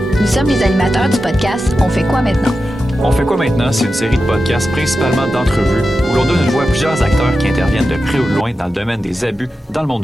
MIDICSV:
0, 0, Header, 1, 7, 480
1, 0, Start_track
1, 0, Tempo, 666667
1, 1292, Time_signature, 4, 2, 24, 8
1, 6052, End_track
2, 0, Start_track
2, 0, Title_t, "Muted trumpet"
2, 0, Program_c, 0, 59
2, 0, Note_on_c, 0, 74, 101
2, 101, Note_off_c, 0, 74, 0
2, 109, Note_on_c, 0, 71, 93
2, 213, Note_off_c, 0, 71, 0
2, 343, Note_on_c, 0, 74, 102
2, 595, Note_on_c, 0, 71, 93
2, 606, Note_off_c, 0, 74, 0
2, 835, Note_on_c, 0, 69, 82
2, 845, Note_off_c, 0, 71, 0
2, 1065, Note_on_c, 0, 67, 80
2, 1076, Note_off_c, 0, 69, 0
2, 1216, Note_on_c, 0, 69, 79
2, 1227, Note_off_c, 0, 67, 0
2, 2169, Note_off_c, 0, 69, 0
2, 2750, Note_on_c, 0, 71, 89
2, 3000, Note_on_c, 0, 72, 104
2, 3011, Note_off_c, 0, 71, 0
2, 3950, Note_on_c, 0, 76, 103
2, 3961, Note_off_c, 0, 72, 0
2, 4181, Note_off_c, 0, 76, 0
2, 4191, Note_on_c, 0, 76, 104
2, 4330, Note_on_c, 0, 77, 109
2, 4341, Note_off_c, 0, 76, 0
2, 4670, Note_on_c, 0, 74, 103
2, 4681, Note_off_c, 0, 77, 0
2, 4909, Note_on_c, 0, 76, 107
2, 4919, Note_off_c, 0, 74, 0
2, 5298, Note_on_c, 0, 74, 96
2, 5308, Note_off_c, 0, 76, 0
2, 5619, Note_off_c, 0, 74, 0
2, 5629, Note_on_c, 0, 72, 90
2, 5782, Note_on_c, 0, 71, 101
2, 5792, Note_off_c, 0, 72, 0
2, 6052, Note_off_c, 0, 71, 0
2, 6052, End_track
3, 0, Start_track
3, 0, Title_t, "Tine electric piano"
3, 0, Program_c, 1, 4
3, 0, Control_c, 1, 64, 127
3, 0, Note_on_c, 1, 55, 84
3, 0, Note_on_c, 1, 59, 73
3, 0, Note_on_c, 1, 66, 73
3, 0, Note_on_c, 1, 69, 88
3, 122, Note_off_c, 1, 55, 0
3, 127, Note_off_c, 1, 59, 0
3, 132, Note_off_c, 1, 66, 0
3, 138, Note_off_c, 1, 69, 0
3, 233, Note_on_c, 1, 55, 71
3, 239, Note_on_c, 1, 59, 68
3, 251, Note_on_c, 1, 66, 64
3, 262, Note_on_c, 1, 69, 74
3, 515, Note_off_c, 1, 55, 0
3, 517, Note_off_c, 1, 59, 0
3, 524, Note_off_c, 1, 66, 0
3, 529, Note_off_c, 1, 69, 0
3, 563, Note_on_c, 1, 55, 67
3, 573, Note_on_c, 1, 58, 51
3, 587, Note_on_c, 1, 66, 63
3, 593, Note_on_c, 1, 69, 72
3, 621, Note_on_c, 1, 59, 64
3, 631, Note_off_c, 1, 58, 0
3, 1172, Note_off_c, 1, 55, 0
3, 1184, Note_off_c, 1, 66, 0
3, 1187, Note_off_c, 1, 69, 0
3, 1201, Note_off_c, 1, 59, 0
3, 1276, Note_on_c, 1, 57, 95
3, 1282, Note_on_c, 1, 61, 84
3, 1295, Note_on_c, 1, 80, 84
3, 1300, Control_c, 1, 64, 0
3, 1308, Note_on_c, 1, 69, 85
3, 1353, Note_on_c, 1, 71, 100
3, 1358, Note_off_c, 1, 69, 0
3, 1435, Control_c, 1, 64, 127
3, 1971, Note_off_c, 1, 57, 0
3, 1974, Note_off_c, 1, 61, 0
3, 1981, Note_off_c, 1, 80, 0
3, 2010, Note_off_c, 1, 71, 0
3, 2151, Note_on_c, 1, 57, 90
3, 2160, Note_on_c, 1, 61, 85
3, 2170, Note_on_c, 1, 68, 77
3, 2178, Note_on_c, 1, 71, 102
3, 2822, Note_off_c, 1, 57, 0
3, 2826, Note_off_c, 1, 61, 0
3, 2831, Note_off_c, 1, 68, 0
3, 2835, Note_off_c, 1, 71, 0
3, 2951, Note_on_c, 1, 55, 69
3, 2962, Note_on_c, 1, 64, 63
3, 2971, Note_on_c, 1, 65, 67
3, 2980, Control_c, 1, 64, 0
3, 2980, Note_on_c, 1, 67, 67
3, 3029, Note_on_c, 1, 69, 83
3, 3034, Note_off_c, 1, 67, 0
3, 3098, Control_c, 1, 64, 127
3, 3445, Note_off_c, 1, 55, 0
3, 3451, Note_off_c, 1, 64, 0
3, 3455, Note_off_c, 1, 65, 0
3, 3484, Note_off_c, 1, 69, 0
3, 3583, Note_on_c, 1, 55, 84
3, 3593, Note_on_c, 1, 64, 78
3, 3605, Note_on_c, 1, 65, 76
3, 3618, Note_on_c, 1, 72, 93
3, 3955, Note_off_c, 1, 55, 0
3, 3960, Note_off_c, 1, 64, 0
3, 3966, Note_off_c, 1, 65, 0
3, 3973, Note_off_c, 1, 72, 0
3, 4065, Note_on_c, 1, 55, 71
3, 4077, Note_on_c, 1, 64, 66
3, 4088, Note_on_c, 1, 65, 67
3, 4097, Note_on_c, 1, 72, 87
3, 4351, Note_off_c, 1, 55, 0
3, 4357, Note_off_c, 1, 64, 0
3, 4362, Note_off_c, 1, 65, 0
3, 4367, Note_off_c, 1, 72, 0
3, 4392, Note_on_c, 1, 55, 69
3, 4406, Note_on_c, 1, 67, 60
3, 4414, Note_on_c, 1, 65, 62
3, 4426, Note_on_c, 1, 72, 79
3, 5007, Note_off_c, 1, 55, 0
3, 5014, Note_off_c, 1, 67, 0
3, 5018, Note_off_c, 1, 65, 0
3, 5024, Note_off_c, 1, 72, 0
3, 5114, Note_on_c, 1, 52, 93
3, 5125, Note_on_c, 1, 60, 88
3, 5134, Note_on_c, 1, 62, 87
3, 5142, Control_c, 1, 64, 0
3, 5144, Note_on_c, 1, 71, 105
3, 5269, Control_c, 1, 64, 127
3, 5810, Note_off_c, 1, 52, 0
3, 5815, Note_off_c, 1, 60, 0
3, 5820, Note_off_c, 1, 62, 0
3, 5825, Note_off_c, 1, 71, 0
3, 5981, Note_on_c, 1, 50, 55
3, 5993, Note_on_c, 1, 60, 68
3, 6005, Note_on_c, 1, 62, 67
3, 6016, Note_on_c, 1, 72, 76
3, 6026, Note_off_c, 1, 50, 0
3, 6030, Note_on_c, 1, 52, 69
3, 6052, Note_off_c, 1, 52, 0
3, 6052, Note_off_c, 1, 60, 0
3, 6052, Note_off_c, 1, 62, 0
3, 6052, Note_off_c, 1, 72, 0
3, 6052, End_track
4, 0, Start_track
4, 0, Title_t, "Tonewheel organ"
4, 0, Program_c, 2, 16
4, 0, Note_on_c, 2, 55, 70
4, 0, Note_on_c, 2, 66, 60
4, 0, Note_on_c, 2, 69, 60
4, 0, Note_on_c, 2, 71, 66
4, 1270, Note_off_c, 2, 69, 0
4, 1271, Note_off_c, 2, 66, 0
4, 1272, Note_off_c, 2, 55, 0
4, 1272, Note_off_c, 2, 71, 0
4, 1292, Note_on_c, 2, 57, 62
4, 1292, Note_on_c, 2, 61, 74
4, 1296, Note_on_c, 2, 59, 65
4, 2955, Note_off_c, 2, 57, 0
4, 2955, Note_off_c, 2, 61, 0
4, 2957, Note_off_c, 2, 59, 0
4, 2962, Note_on_c, 2, 69, 73
4, 2963, Note_on_c, 2, 53, 65
4, 2969, Note_on_c, 2, 60, 61
4, 2970, Note_on_c, 2, 67, 60
4, 5105, Note_off_c, 2, 53, 0
4, 5105, Note_off_c, 2, 69, 0
4, 5109, Note_off_c, 2, 67, 0
4, 5125, Note_on_c, 2, 62, 63
4, 5126, Note_on_c, 2, 48, 65
4, 5128, Note_on_c, 2, 55, 60
4, 6052, Note_off_c, 2, 48, 0
4, 6052, Note_off_c, 2, 55, 0
4, 6052, Note_off_c, 2, 60, 0
4, 6052, Note_off_c, 2, 62, 0
4, 6052, End_track
5, 0, Start_track
5, 0, Title_t, "Fingered electric bass"
5, 0, Program_c, 3, 33
5, 97, Note_on_c, 3, 33, 84
5, 415, Note_off_c, 3, 33, 0
5, 580, Note_on_c, 3, 31, 76
5, 699, Note_off_c, 3, 31, 0
5, 734, Note_on_c, 3, 43, 98
5, 803, Note_off_c, 3, 43, 0
5, 966, Note_on_c, 3, 31, 83
5, 1038, Note_off_c, 3, 31, 0
5, 1202, Note_on_c, 3, 28, 78
5, 1276, Note_off_c, 3, 28, 0
5, 1291, Note_on_c, 3, 33, 105
5, 1982, Note_off_c, 3, 33, 0
5, 2016, Note_on_c, 3, 35, 89
5, 2334, Note_off_c, 3, 35, 0
5, 2501, Note_on_c, 3, 33, 82
5, 2620, Note_off_c, 3, 33, 0
5, 2650, Note_on_c, 3, 45, 99
5, 2720, Note_off_c, 3, 45, 0
5, 2974, Note_on_c, 3, 29, 90
5, 3760, Note_off_c, 3, 29, 0
5, 3935, Note_on_c, 3, 31, 81
5, 4253, Note_off_c, 3, 31, 0
5, 4420, Note_on_c, 3, 33, 90
5, 4540, Note_off_c, 3, 33, 0
5, 4573, Note_on_c, 3, 41, 93
5, 4642, Note_off_c, 3, 41, 0
5, 4814, Note_on_c, 3, 33, 87
5, 4882, Note_off_c, 3, 33, 0
5, 5050, Note_on_c, 3, 31, 75
5, 5120, Note_off_c, 3, 31, 0
5, 5134, Note_on_c, 3, 36, 108
5, 5858, Note_off_c, 3, 36, 0
5, 5858, Note_on_c, 3, 38, 84
5, 6052, Note_off_c, 3, 38, 0
5, 6052, End_track
6, 0, Start_track
6, 0, Title_t, "Muted fingered electric bass strokes"
6, 821, Note_on_c, 9, 29, 47
6, 893, Note_off_c, 9, 29, 0
6, 4658, Note_on_c, 9, 29, 50
6, 4730, Note_off_c, 9, 29, 0
6, 6052, End_track
7, 0, Start_track
7, 0, Title_t, "Drums"
7, 9, Note_on_c, 9, 82, 45
7, 81, Note_off_c, 9, 82, 0
7, 90, Note_on_c, 9, 42, 65
7, 94, Note_on_c, 9, 36, 87
7, 103, Note_on_c, 9, 82, 45
7, 162, Note_off_c, 9, 42, 0
7, 166, Note_off_c, 9, 36, 0
7, 175, Note_off_c, 9, 82, 0
7, 234, Note_on_c, 9, 36, 82
7, 243, Note_on_c, 9, 82, 48
7, 306, Note_off_c, 9, 36, 0
7, 315, Note_off_c, 9, 82, 0
7, 325, Note_on_c, 9, 82, 65
7, 328, Note_on_c, 9, 42, 73
7, 397, Note_off_c, 9, 82, 0
7, 400, Note_off_c, 9, 42, 0
7, 472, Note_on_c, 9, 36, 85
7, 479, Note_on_c, 9, 82, 49
7, 500, Note_on_c, 9, 38, 38
7, 544, Note_off_c, 9, 36, 0
7, 551, Note_off_c, 9, 82, 0
7, 572, Note_off_c, 9, 38, 0
7, 575, Note_on_c, 9, 42, 63
7, 575, Note_on_c, 9, 82, 50
7, 647, Note_off_c, 9, 42, 0
7, 647, Note_off_c, 9, 82, 0
7, 717, Note_on_c, 9, 42, 35
7, 728, Note_on_c, 9, 82, 49
7, 789, Note_off_c, 9, 42, 0
7, 800, Note_off_c, 9, 82, 0
7, 802, Note_on_c, 9, 42, 84
7, 805, Note_on_c, 9, 26, 68
7, 805, Note_on_c, 9, 82, 69
7, 817, Note_on_c, 9, 38, 112
7, 874, Note_off_c, 9, 42, 0
7, 877, Note_off_c, 9, 26, 0
7, 877, Note_off_c, 9, 82, 0
7, 889, Note_off_c, 9, 38, 0
7, 962, Note_on_c, 9, 82, 46
7, 966, Note_on_c, 9, 36, 85
7, 972, Note_on_c, 9, 38, 34
7, 1034, Note_off_c, 9, 82, 0
7, 1038, Note_off_c, 9, 36, 0
7, 1044, Note_off_c, 9, 38, 0
7, 1055, Note_on_c, 9, 42, 57
7, 1127, Note_off_c, 9, 42, 0
7, 1199, Note_on_c, 9, 82, 46
7, 1200, Note_on_c, 9, 36, 86
7, 1271, Note_off_c, 9, 82, 0
7, 1272, Note_off_c, 9, 36, 0
7, 1287, Note_on_c, 9, 42, 90
7, 1289, Note_on_c, 9, 36, 122
7, 1294, Note_on_c, 9, 82, 62
7, 1359, Note_off_c, 9, 42, 0
7, 1361, Note_off_c, 9, 36, 0
7, 1366, Note_off_c, 9, 82, 0
7, 1443, Note_on_c, 9, 82, 46
7, 1515, Note_off_c, 9, 82, 0
7, 1531, Note_on_c, 9, 42, 60
7, 1603, Note_off_c, 9, 42, 0
7, 1688, Note_on_c, 9, 36, 90
7, 1694, Note_on_c, 9, 82, 49
7, 1760, Note_off_c, 9, 36, 0
7, 1765, Note_off_c, 9, 82, 0
7, 1765, Note_on_c, 9, 26, 69
7, 1765, Note_on_c, 9, 82, 74
7, 1775, Note_on_c, 9, 42, 98
7, 1776, Note_on_c, 9, 38, 106
7, 1837, Note_off_c, 9, 26, 0
7, 1837, Note_off_c, 9, 82, 0
7, 1847, Note_off_c, 9, 42, 0
7, 1848, Note_off_c, 9, 38, 0
7, 1926, Note_on_c, 9, 82, 49
7, 1998, Note_off_c, 9, 82, 0
7, 2008, Note_on_c, 9, 42, 66
7, 2019, Note_on_c, 9, 82, 48
7, 2080, Note_off_c, 9, 42, 0
7, 2091, Note_off_c, 9, 82, 0
7, 2163, Note_on_c, 9, 82, 49
7, 2235, Note_off_c, 9, 82, 0
7, 2247, Note_on_c, 9, 82, 67
7, 2248, Note_on_c, 9, 36, 91
7, 2248, Note_on_c, 9, 42, 72
7, 2319, Note_off_c, 9, 82, 0
7, 2320, Note_off_c, 9, 36, 0
7, 2320, Note_off_c, 9, 42, 0
7, 2397, Note_on_c, 9, 82, 47
7, 2422, Note_on_c, 9, 38, 36
7, 2469, Note_off_c, 9, 82, 0
7, 2493, Note_on_c, 9, 82, 54
7, 2494, Note_off_c, 9, 38, 0
7, 2497, Note_on_c, 9, 42, 62
7, 2565, Note_off_c, 9, 82, 0
7, 2569, Note_off_c, 9, 42, 0
7, 2639, Note_on_c, 9, 42, 33
7, 2647, Note_on_c, 9, 82, 50
7, 2651, Note_on_c, 9, 38, 31
7, 2711, Note_off_c, 9, 42, 0
7, 2719, Note_off_c, 9, 82, 0
7, 2719, Note_on_c, 9, 26, 62
7, 2719, Note_on_c, 9, 82, 67
7, 2723, Note_off_c, 9, 38, 0
7, 2726, Note_on_c, 9, 42, 82
7, 2742, Note_on_c, 9, 38, 108
7, 2791, Note_off_c, 9, 26, 0
7, 2791, Note_off_c, 9, 82, 0
7, 2798, Note_off_c, 9, 42, 0
7, 2814, Note_off_c, 9, 38, 0
7, 2875, Note_on_c, 9, 82, 45
7, 2899, Note_on_c, 9, 38, 34
7, 2947, Note_off_c, 9, 82, 0
7, 2968, Note_on_c, 9, 49, 68
7, 2969, Note_on_c, 9, 36, 94
7, 2971, Note_off_c, 9, 38, 0
7, 3040, Note_off_c, 9, 49, 0
7, 3041, Note_off_c, 9, 36, 0
7, 3118, Note_on_c, 9, 82, 46
7, 3120, Note_on_c, 9, 42, 35
7, 3190, Note_off_c, 9, 82, 0
7, 3192, Note_off_c, 9, 42, 0
7, 3209, Note_on_c, 9, 42, 90
7, 3213, Note_on_c, 9, 82, 66
7, 3281, Note_off_c, 9, 42, 0
7, 3285, Note_off_c, 9, 82, 0
7, 3363, Note_on_c, 9, 82, 44
7, 3435, Note_off_c, 9, 82, 0
7, 3449, Note_on_c, 9, 42, 61
7, 3521, Note_off_c, 9, 42, 0
7, 3597, Note_on_c, 9, 42, 37
7, 3613, Note_on_c, 9, 82, 50
7, 3616, Note_on_c, 9, 38, 36
7, 3669, Note_off_c, 9, 42, 0
7, 3685, Note_off_c, 9, 82, 0
7, 3685, Note_on_c, 9, 26, 67
7, 3685, Note_on_c, 9, 82, 75
7, 3688, Note_off_c, 9, 38, 0
7, 3693, Note_on_c, 9, 42, 102
7, 3694, Note_on_c, 9, 38, 102
7, 3757, Note_off_c, 9, 26, 0
7, 3757, Note_off_c, 9, 82, 0
7, 3765, Note_off_c, 9, 42, 0
7, 3766, Note_off_c, 9, 38, 0
7, 3841, Note_on_c, 9, 82, 48
7, 3913, Note_off_c, 9, 82, 0
7, 3928, Note_on_c, 9, 42, 63
7, 3933, Note_on_c, 9, 36, 87
7, 3942, Note_on_c, 9, 82, 50
7, 4000, Note_off_c, 9, 42, 0
7, 4005, Note_off_c, 9, 36, 0
7, 4014, Note_off_c, 9, 82, 0
7, 4075, Note_on_c, 9, 36, 77
7, 4077, Note_on_c, 9, 82, 51
7, 4081, Note_on_c, 9, 42, 33
7, 4147, Note_off_c, 9, 36, 0
7, 4149, Note_off_c, 9, 82, 0
7, 4153, Note_off_c, 9, 42, 0
7, 4161, Note_on_c, 9, 82, 65
7, 4173, Note_on_c, 9, 42, 73
7, 4233, Note_off_c, 9, 82, 0
7, 4245, Note_off_c, 9, 42, 0
7, 4313, Note_on_c, 9, 36, 91
7, 4313, Note_on_c, 9, 82, 52
7, 4342, Note_on_c, 9, 38, 35
7, 4385, Note_off_c, 9, 36, 0
7, 4385, Note_off_c, 9, 82, 0
7, 4408, Note_on_c, 9, 82, 55
7, 4414, Note_off_c, 9, 38, 0
7, 4422, Note_on_c, 9, 42, 62
7, 4480, Note_off_c, 9, 82, 0
7, 4494, Note_off_c, 9, 42, 0
7, 4563, Note_on_c, 9, 82, 47
7, 4564, Note_on_c, 9, 42, 35
7, 4576, Note_on_c, 9, 38, 34
7, 4635, Note_off_c, 9, 82, 0
7, 4636, Note_off_c, 9, 42, 0
7, 4637, Note_on_c, 9, 26, 67
7, 4637, Note_on_c, 9, 82, 63
7, 4648, Note_off_c, 9, 38, 0
7, 4653, Note_on_c, 9, 42, 75
7, 4668, Note_on_c, 9, 38, 105
7, 4709, Note_off_c, 9, 26, 0
7, 4709, Note_off_c, 9, 82, 0
7, 4725, Note_off_c, 9, 42, 0
7, 4740, Note_off_c, 9, 38, 0
7, 4791, Note_on_c, 9, 82, 45
7, 4811, Note_on_c, 9, 36, 82
7, 4821, Note_on_c, 9, 38, 35
7, 4863, Note_off_c, 9, 82, 0
7, 4883, Note_off_c, 9, 36, 0
7, 4893, Note_off_c, 9, 38, 0
7, 4903, Note_on_c, 9, 42, 54
7, 4975, Note_off_c, 9, 42, 0
7, 5034, Note_on_c, 9, 82, 44
7, 5043, Note_on_c, 9, 42, 37
7, 5044, Note_on_c, 9, 36, 83
7, 5106, Note_off_c, 9, 82, 0
7, 5115, Note_off_c, 9, 42, 0
7, 5116, Note_off_c, 9, 36, 0
7, 5128, Note_on_c, 9, 82, 67
7, 5131, Note_on_c, 9, 36, 118
7, 5134, Note_on_c, 9, 42, 94
7, 5200, Note_off_c, 9, 82, 0
7, 5203, Note_off_c, 9, 36, 0
7, 5206, Note_off_c, 9, 42, 0
7, 5282, Note_on_c, 9, 82, 46
7, 5354, Note_off_c, 9, 82, 0
7, 5377, Note_on_c, 9, 42, 61
7, 5449, Note_off_c, 9, 42, 0
7, 5522, Note_on_c, 9, 42, 36
7, 5531, Note_on_c, 9, 36, 90
7, 5533, Note_on_c, 9, 82, 47
7, 5541, Note_on_c, 9, 38, 37
7, 5594, Note_off_c, 9, 42, 0
7, 5603, Note_off_c, 9, 36, 0
7, 5605, Note_off_c, 9, 82, 0
7, 5609, Note_on_c, 9, 26, 70
7, 5609, Note_on_c, 9, 82, 70
7, 5613, Note_off_c, 9, 38, 0
7, 5620, Note_on_c, 9, 38, 104
7, 5620, Note_on_c, 9, 42, 97
7, 5681, Note_off_c, 9, 26, 0
7, 5681, Note_off_c, 9, 82, 0
7, 5692, Note_off_c, 9, 38, 0
7, 5692, Note_off_c, 9, 42, 0
7, 5771, Note_on_c, 9, 82, 49
7, 5843, Note_off_c, 9, 82, 0
7, 5851, Note_on_c, 9, 42, 68
7, 5868, Note_on_c, 9, 82, 50
7, 5923, Note_off_c, 9, 42, 0
7, 5940, Note_off_c, 9, 82, 0
7, 6007, Note_on_c, 9, 82, 50
7, 6052, Note_off_c, 9, 82, 0
7, 6052, End_track
0, 0, End_of_file